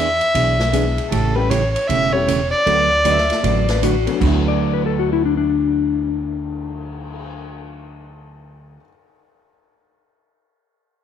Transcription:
Already playing: upright bass E2, fiddle E5
0.21 ride
0.34 upright bass B1, hollow-body jazz guitar E3 B3 D4 G#4, kick, ride
0.59 snare
0.73 hollow-body jazz guitar E3 B3 D4 G#4, honky-tonk piano G#3 B3 D4 E4 G#4, kick, hi-hat pedal, ride
0.98 ride
1.10 upright bass A1, hollow-body jazz guitar C#3 E3 A3 C#4 G4, fiddle A4, kick, ride
1.35 honky-tonk piano G3 A3 C#4 E4 G4, fiddle B4
1.50 hollow-body jazz guitar C#3 E3 A3 C#4 G4, fiddle C#5, kick, hi-hat pedal, ride
1.73 fiddle C#5, ride
1.87 upright bass E1, hollow-body jazz guitar C#3 E3 A3 C#4 G4, fiddle E5, kick, ride
2.12 honky-tonk piano G3 A3 C#4 E4 G4, fiddle C#5
2.27 hollow-body jazz guitar C#3 E3 A3 C#4 G4, kick, hi-hat pedal, ride
2.51 fiddle D5
2.66 upright bass D2, hollow-body jazz guitar D3 F#3 A3 D4 F#4 B4, honky-tonk piano F#3 A3 B3 D4 F#4, kick, ride
3.05 hollow-body jazz guitar D3 F#3 A3 D4 F#4 B4, electric slide guitar E5, kick, hi-hat pedal, ride
3.18 snare
3.30 snare, ride
3.43 upright bass A1, hollow-body jazz guitar D3 F#3 A3 D4 F#4 B4, electric slide guitar D5, kick, ride
3.69 electric slide guitar B4, snare, ride
3.82 hollow-body jazz guitar D3 F#3 A3 D4 F#4 B4, electric slide guitar F#4, kick, hi-hat pedal, ride
4.06 honky-tonk piano D2 F#3 A3 B3 D4 F#4, ride
4.15 honky-tonk piano D3
4.20 upright bass D2, hollow-body jazz guitar D3 F#3 A3 D4 F#4 B4, honky-tonk piano B3, kick, crash
4.27 honky-tonk piano E4
4.34 honky-tonk piano F#4
4.46 electric slide guitar D5, cymbal swell
4.73 electric slide guitar B4
4.86 electric slide guitar A4
4.99 electric slide guitar F#4
5.13 electric slide guitar E4
5.25 electric slide guitar D4
5.37 electric slide guitar D4

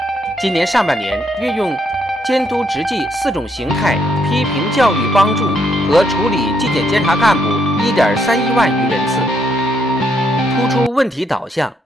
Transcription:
0.02 lead electric guitar G5
0.09 lead electric guitar G5
0.16 lead electric guitar G5
0.23 lead electric guitar G5
0.38 lead electric guitar F5
0.47 lead electric guitar F5
0.55 lead electric guitar F5
0.63 lead electric guitar F5
0.73 lead electric guitar F5
0.81 lead electric guitar F5
0.88 lead electric guitar F5
0.97 lead electric guitar F5
1.04 lead electric guitar F5
1.12 lead electric guitar D#5
1.21 lead electric guitar D#5
1.28 lead electric guitar D#5
1.42 lead electric guitar D#5
1.48 lead electric guitar G5
1.57 lead electric guitar G5
1.64 lead electric guitar G5
1.71 lead electric guitar G5
1.79 lead electric guitar G5
1.86 lead electric guitar G5
1.94 lead electric guitar G5
2.01 lead electric guitar G5
2.09 lead electric guitar G5
2.16 lead electric guitar G5
2.24 lead electric guitar G5
2.32 lead electric guitar G5
2.40 lead electric guitar G5
2.46 lead electric guitar G5
2.54 lead electric guitar G5
2.62 lead electric guitar G5
2.69 lead electric guitar G5
2.76 lead electric guitar G5
2.85 lead electric guitar G5
2.92 lead electric guitar G5
3.00 lead electric guitar G5
3.08 lead electric guitar G5
3.14 lead electric guitar G5
3.22 lead electric guitar G5
3.69 overdriven electric guitar G2 D3 G3, lead electric guitar A#5
3.78 lead electric guitar A#5
3.85 lead electric guitar A#5
3.93 lead electric guitar A#5
4.02 lead electric guitar A#5
4.09 lead electric guitar A#5
4.17 lead electric guitar A#5
4.24 lead electric guitar A#5
4.32 lead electric guitar A#5
4.39 lead electric guitar A#5
4.44 overdriven electric guitar G2 D3 G3, lead electric guitar C6
4.52 lead electric guitar C6
4.59 lead electric guitar C6
4.67 lead electric guitar C6
4.75 lead electric guitar C6
4.81 overdriven electric guitar G2 D3 G3, lead electric guitar D6
4.90 lead electric guitar D6
4.96 lead electric guitar D6
5.04 lead electric guitar D6
5.12 lead electric guitar D6
5.19 lead electric guitar D6
5.27 lead electric guitar D6
5.36 lead electric guitar D6
5.42 lead electric guitar D6
5.49 lead electric guitar D6
5.55 overdriven electric guitar G2 D3 G3, lead electric guitar C6
5.64 lead electric guitar C6
5.73 lead electric guitar C6
5.81 lead electric guitar C6
5.92 overdriven electric guitar G2 D3 G3, lead electric guitar A#5
6.01 lead electric guitar A#5
6.07 lead electric guitar A#5
6.16 lead electric guitar A#5
6.23 lead electric guitar A#5
6.31 lead electric guitar A#5
6.38 lead electric guitar A#5
6.47 lead electric guitar A#5
6.54 lead electric guitar A#5
6.61 lead electric guitar A#5
6.66 overdriven electric guitar G2 D3 G3, lead electric guitar C6
6.75 lead electric guitar C6
6.83 lead electric guitar C6
6.90 lead electric guitar C6
6.98 lead electric guitar C6
7.03 overdriven electric guitar G2 D3 G3, lead electric guitar D6
7.12 lead electric guitar D6
7.19 lead electric guitar D6
7.27 lead electric guitar D6
7.35 lead electric guitar D6
7.43 lead electric guitar D6
7.51 lead electric guitar D6
7.58 lead electric guitar D6
7.66 lead electric guitar D6
7.73 lead electric guitar D6
7.77 overdriven electric guitar G2 D3 G3, lead electric guitar A#5
7.88 lead electric guitar A#5
7.97 lead electric guitar A#5
8.04 lead electric guitar A#5
8.15 overdriven electric guitar C3 G3 C4, lead electric guitar G5
8.23 lead electric guitar G5
8.32 lead electric guitar G5
8.39 lead electric guitar G5
8.47 lead electric guitar G5
8.56 lead electric guitar G5
8.62 lead electric guitar G5
8.71 lead electric guitar G5
8.78 lead electric guitar G5
8.90 overdriven electric guitar C3 G3 C4, lead electric guitar A5
8.98 lead electric guitar A5
9.07 lead electric guitar A5
9.14 lead electric guitar A5
9.21 lead electric guitar A5
9.27 overdriven electric guitar C3 G3 C4, lead electric guitar A#5
9.36 lead electric guitar A#5
9.43 lead electric guitar A#5
9.51 lead electric guitar A#5
9.59 lead electric guitar A#5
9.67 lead electric guitar A#5
9.75 lead electric guitar A#5
9.81 lead electric guitar A#5
9.89 lead electric guitar A#5
9.97 overdriven electric guitar C3 G3, lead electric guitar A#5
10.02 overdriven electric guitar C4, lead electric guitar A5
10.11 lead electric guitar A5
10.18 lead electric guitar A5
10.25 lead electric guitar A5
10.33 lead electric guitar A5
10.38 overdriven electric guitar C3 G3 C4, lead electric guitar G5
10.47 lead electric guitar G5
10.55 lead electric guitar G5
10.62 lead electric guitar G5
10.70 lead electric guitar G5
10.78 lead electric guitar G5

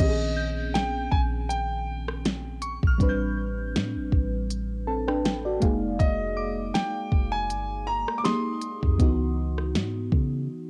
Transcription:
Already playing: fm electric piano D#3 B3
0.00 808-style bass A#1, fm electric piano C4 C#4 G4, grand piano D#5, kick, closed hi-hat
0.09 fm electric piano G#4
0.37 synth bell G6
0.74 grand piano G5, snare, closed hi-hat
1.11 808-style bass A#1, grand piano G#5, kick
1.49 grand piano G5, closed hi-hat
2.08 cross-stick
2.25 snare, closed hi-hat
2.62 synth bell C#6, closed hi-hat
2.83 808-style bass A#1, synth bell F6, kick
2.98 808-style bass A1, fm electric piano G3 C4 D4, kick, closed hi-hat
3.02 fm electric piano B4
3.09 synth bell G6
3.75 808-style bass A2, snare, closed hi-hat
3.95 808-style bass A1
4.12 808-style bass A1, kick
4.50 closed hi-hat
4.87 fm electric piano C4 A4 A5
5.08 fm electric piano D4 B4 G5, cross-stick
5.25 fm electric piano G5, snare, closed hi-hat
5.45 fm electric piano F#4 D5
5.60 808-style bass F1, fm electric piano G#3 A#3 D#4 F5, kick, closed hi-hat
5.65 fm electric piano G#4
5.99 808-style bass F1, grand piano D#5, kick, closed hi-hat
6.37 synth bell D6
6.74 grand piano G5, snare, closed hi-hat
7.12 808-style bass F1, kick
7.32 grand piano G#5
7.50 808-style bass G1, closed hi-hat
7.87 grand piano A#5
8.08 cross-stick
8.18 grand piano D6
8.24 fm electric piano A#3 D#4 G4 G#4, grand piano C6, synth bell D#6, snare, closed hi-hat
8.61 closed hi-hat
8.83 808-style bass F2, kick
8.98 808-style bass C#2, fm electric piano E3 B3 D#4, kick, closed hi-hat
9.02 fm electric piano F#4
9.58 cross-stick
9.75 808-style bass G#2, snare, closed hi-hat
10.12 808-style bass C#3, kick

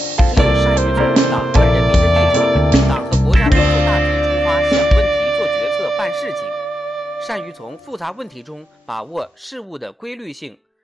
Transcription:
Already playing: grand piano D3 C4 F4 D5, vibraphone C5 D5
0.18 clean electric guitar C4 F4 A4, kick
0.37 fingered electric bass C2, grand piano C3 A#3 E4 A4 D5, clean electric guitar A#3 E4 A4, alto saxophone D5, kick, closed hi-hat
0.76 alto saxophone C5, muted clean electric guitar stroke, closed hi-hat
0.97 grand piano C3 A#3 E4 A4 D5, clean electric guitar A#3 E4 A#4
1.15 alto saxophone C5, muted clean electric guitar stroke, snare, closed hi-hat
1.37 muted clean electric guitar stroke, muted fingered electric bass stroke
1.54 fingered electric bass A#1, grand piano C3 A#3 E4 A4 D5, clean electric guitar A#3 E4 A4, alto saxophone D5, vibraphone E5, kick, closed hi-hat
1.76 muted clean electric guitar stroke
1.83 vibraphone G5
1.94 fingered electric bass E2, muted clean electric guitar stroke, kick, closed hi-hat
2.07 vibraphone A5
2.16 clean electric guitar A#3 E4 A4
2.34 grand piano C3 A#3 E4 A4 D5, muted clean electric guitar stroke, closed hi-hat
2.55 fingered electric bass D2, muted clean electric guitar stroke
2.72 fingered electric bass C2, muted clean electric guitar stroke, snare, closed hi-hat
2.96 muted clean electric guitar stroke
3.12 fingered electric bass C2, closed hi-hat
3.34 clean electric guitar A#3 E4 A4, kick
3.46 grand piano D3, vibraphone F5
3.50 fingered electric bass D2, grand piano C4, clean electric guitar C4, alto saxophone D5, kick, crash
3.54 grand piano F4, clean electric guitar F4 A4
3.59 grand piano D5
4.72 snare
4.91 kick

